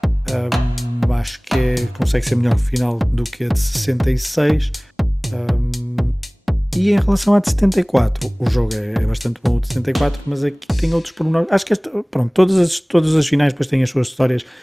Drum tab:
CC |--------|--------|--------|--------|
HH |-o-o-o-o|-o-o-o-o|-o-o-o-o|-o-o-o-o|
CP |--x---x-|--------|--------|--------|
SD |--------|--------|--------|--------|
T2 |-o--o--o|-o--o--o|--o--o--|o--o--o-|
BD |o-o-o-o-|o-o-o-o-|o-o-o-o-|o-o-o-o-|

CC |--------|---x----|--------|
HH |-o-o-ooo|--------|--------|
CP |--------|--------|--------|
SD |--------|o-------|--------|
T2 |-o--o--o|--------|--------|
BD |o-o-o-o-|o--o----|--------|